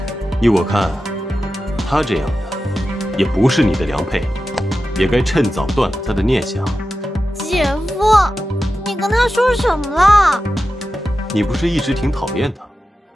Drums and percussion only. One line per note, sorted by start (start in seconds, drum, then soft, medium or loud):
0.08 open hi-hat medium
0.08 cowbell medium
0.08 low bongo soft
0.21 cabasa soft
0.32 kick loud
0.32 cabasa soft
0.32 high woodblock medium
0.57 open hi-hat medium
0.57 low bongo medium
0.70 high woodblock soft
0.81 kick loud
0.81 snare medium
0.94 low bongo soft
0.94 cabasa soft
1.05 open hi-hat medium
1.05 high woodblock medium
1.18 cabasa soft
1.30 kick loud
1.43 low bongo medium
1.43 high woodblock soft
1.54 open hi-hat medium
1.67 cabasa medium
1.79 kick loud
1.79 snare medium
1.79 low bongo soft
1.79 high woodblock medium
1.92 cabasa soft
2.03 open hi-hat medium
2.16 cabasa soft
2.16 high woodblock soft
2.27 kick loud
2.27 low bongo medium
2.52 open hi-hat medium
2.52 cowbell medium
2.52 cabasa soft
2.52 high woodblock medium
2.65 low bongo soft
2.76 kick loud
2.76 snare medium
2.89 high woodblock soft
3.01 open hi-hat medium
3.14 cowbell medium
3.14 low bongo medium
3.14 cabasa soft
3.25 kick loud
3.25 high woodblock medium
3.49 open hi-hat medium
3.49 low bongo soft
3.62 cabasa medium
3.62 high woodblock soft
3.74 kick loud
3.74 snare medium
3.87 cabasa soft
3.98 open hi-hat medium
3.98 cowbell medium
3.98 low bongo medium
3.98 high woodblock medium
4.11 cabasa soft
4.23 kick loud
4.23 cabasa soft
4.36 low bongo soft
4.36 high woodblock soft
4.47 open hi-hat medium
4.47 cabasa soft
4.71 kick loud
4.71 snare loud
4.71 high woodblock medium
4.84 low bongo medium
4.84 cabasa soft
4.96 open hi-hat medium
5.09 cabasa soft
5.09 high woodblock soft
5.20 kick loud
5.20 high woodblock medium
5.33 low bongo soft
5.44 open hi-hat medium
5.57 cabasa medium
5.57 high woodblock soft
5.69 kick loud
5.69 snare medium
5.82 low bongo medium
5.82 cabasa soft
5.93 open hi-hat medium
5.93 high woodblock medium
6.06 cabasa soft
6.18 kick loud
6.18 low bongo soft
6.31 high woodblock soft
6.42 open hi-hat medium
6.42 cowbell medium
6.42 cabasa soft
6.66 kick loud
6.66 snare medium
6.66 low bongo medium
6.66 high woodblock medium
6.91 open hi-hat medium
7.04 cowbell medium
7.04 low bongo soft
7.04 cabasa soft
7.04 high woodblock soft
7.15 kick loud
7.40 open hi-hat loud
7.40 high woodblock medium
7.52 low bongo medium
7.52 cabasa medium
7.64 kick loud
7.64 snare loud
7.77 cabasa soft
7.77 high woodblock soft
7.88 open hi-hat loud
7.88 cowbell medium
7.88 low bongo soft
8.01 cabasa soft
8.13 kick loud
8.13 cabasa soft
8.13 high woodblock medium
8.37 open hi-hat loud
8.37 low bongo medium
8.37 cabasa soft
8.50 high woodblock soft
8.62 kick loud
8.62 snare loud
8.74 low bongo soft
8.74 cabasa soft
8.86 open hi-hat medium
8.86 high woodblock medium
8.99 cabasa soft
9.10 kick loud
9.23 low bongo medium
9.23 high woodblock soft
9.35 open hi-hat loud
9.48 cabasa soft
9.59 kick loud
9.59 snare medium
9.59 low bongo soft
9.59 high woodblock medium
9.72 cabasa soft
9.84 open hi-hat loud
9.97 cabasa soft
9.97 high woodblock soft
10.08 kick loud
10.08 low bongo medium
10.32 open hi-hat loud
10.32 cowbell medium
10.32 cabasa soft
10.32 high woodblock medium
10.45 low bongo soft
10.57 kick loud
10.57 snare medium
10.70 high woodblock soft
10.81 open hi-hat medium
10.94 cowbell medium
10.94 low bongo medium
10.94 cabasa soft
11.06 kick loud
11.06 high woodblock medium
11.30 open hi-hat loud
11.30 low bongo soft
11.43 cabasa soft
11.43 high woodblock soft
11.54 kick loud
11.54 snare medium
11.67 cabasa soft
11.79 open hi-hat loud
11.79 cowbell medium
11.79 low bongo medium
11.79 high woodblock medium
11.92 cabasa soft
12.03 kick loud
12.03 cabasa soft
12.16 low bongo soft
12.16 high woodblock soft
12.28 open hi-hat medium
12.28 cabasa soft